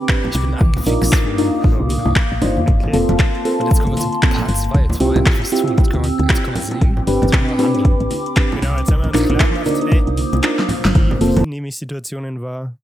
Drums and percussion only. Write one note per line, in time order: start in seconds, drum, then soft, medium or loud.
0.09 kick loud
0.09 clap loud
0.24 high bongo medium
0.24 low conga medium
0.35 open hi-hat medium
0.61 kick loud
0.77 high bongo soft
0.77 low conga medium
0.87 open hi-hat loud
1.01 low conga medium
1.12 kick loud
1.12 clap loud
1.12 high bongo medium
1.38 open hi-hat loud
1.64 kick loud
1.64 high bongo medium
1.89 open hi-hat loud
1.89 high conga medium
2.05 high bongo medium
2.16 kick loud
2.16 clap loud
2.42 open hi-hat loud
2.42 low conga loud
2.57 high bongo soft
2.57 high conga medium
2.67 kick loud
2.67 closed hi-hat medium
2.67 high bongo medium
2.83 low conga medium
2.93 open hi-hat loud
3.09 closed hi-hat soft
3.09 high bongo medium
3.09 low conga medium
3.19 kick loud
3.19 clap loud
3.19 closed hi-hat medium
3.35 closed hi-hat soft
3.45 open hi-hat medium
3.61 closed hi-hat soft
3.61 high bongo soft
3.71 kick loud
3.71 closed hi-hat medium
3.87 closed hi-hat soft
3.97 open hi-hat loud
3.97 high bongo medium
3.97 high conga medium
4.12 closed hi-hat soft
4.23 kick loud
4.23 clap loud
4.23 closed hi-hat medium
4.38 closed hi-hat soft
4.38 low conga medium
4.48 open hi-hat medium
4.48 high bongo medium
4.64 closed hi-hat medium
4.74 kick loud
4.74 closed hi-hat medium
4.89 high bongo medium
4.89 low conga medium
5.00 open hi-hat loud
5.16 closed hi-hat medium
5.16 low conga loud
5.26 kick loud
5.26 clap loud
5.26 closed hi-hat medium
5.41 closed hi-hat soft
5.41 high bongo soft
5.52 open hi-hat medium
5.68 closed hi-hat medium
5.78 kick loud
5.78 closed hi-hat medium
5.78 high bongo medium
5.93 closed hi-hat soft
6.04 open hi-hat loud
6.04 high conga medium
6.19 closed hi-hat medium
6.29 kick loud
6.29 clap loud
6.29 closed hi-hat medium
6.29 high bongo soft
6.45 closed hi-hat soft
6.55 open hi-hat medium
6.55 low conga medium
6.71 closed hi-hat medium
6.71 high bongo medium
6.81 kick loud
6.81 closed hi-hat medium
6.97 low conga medium
7.07 open hi-hat loud
7.22 closed hi-hat medium
7.22 high bongo medium
7.22 low conga medium
7.33 kick loud
7.33 clap loud
7.33 closed hi-hat medium
7.49 closed hi-hat soft
7.59 open hi-hat medium
7.59 high bongo medium
7.75 closed hi-hat medium
7.85 kick loud
7.85 closed hi-hat medium
8.00 closed hi-hat soft
8.11 open hi-hat loud
8.11 high bongo medium
8.11 high conga medium
8.26 closed hi-hat soft
8.36 kick loud
8.36 clap loud
8.36 closed hi-hat medium
8.52 closed hi-hat soft
8.52 high bongo medium
8.52 low conga medium
8.62 open hi-hat medium
8.78 closed hi-hat medium
8.88 kick loud
8.88 closed hi-hat medium
9.04 closed hi-hat soft
9.04 high bongo medium
9.04 low conga medium
9.14 clap medium
9.14 open hi-hat loud
9.30 closed hi-hat medium
9.30 low conga medium
9.40 kick loud
9.40 clap loud
9.40 closed hi-hat medium
9.40 high bongo medium
9.55 closed hi-hat soft
9.66 open hi-hat medium
9.66 high conga medium
9.81 closed hi-hat medium
9.92 kick loud
9.92 closed hi-hat medium
9.92 high bongo medium
10.07 closed hi-hat soft
10.17 open hi-hat loud
10.17 high conga medium
10.33 closed hi-hat medium
10.33 high bongo medium
10.43 clap loud
10.43 closed hi-hat medium
10.59 snare medium
10.59 closed hi-hat soft
10.69 open hi-hat medium
10.69 low conga medium
10.85 snare loud
10.85 closed hi-hat medium
10.85 high bongo soft
10.85 high conga medium
10.95 kick loud
10.95 closed hi-hat medium
10.95 high bongo medium
11.11 low conga loud
11.21 open hi-hat loud
11.36 closed hi-hat medium
11.36 high bongo medium
11.36 low conga loud